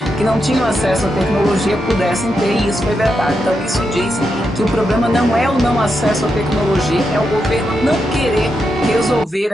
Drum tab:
HH |o-o-o-o-|o-o-o-o-|o-o-o-o-|o-o-o-o-|
SD |--o--oo-|--o---o-|--o---o-|--o---o-|
BD |o--ooo--|o--ooo--|o--ooo--|o--ooo--|

HH |o-o-o-o-|
SD |--o---o-|
BD |o--ooo--|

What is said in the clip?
que não tinham acesso à tecnologia pudessem ter, e isso foi vetado. Então, isso diz que o problema não é o não acesso à tecnologia, é o governo não querer resolver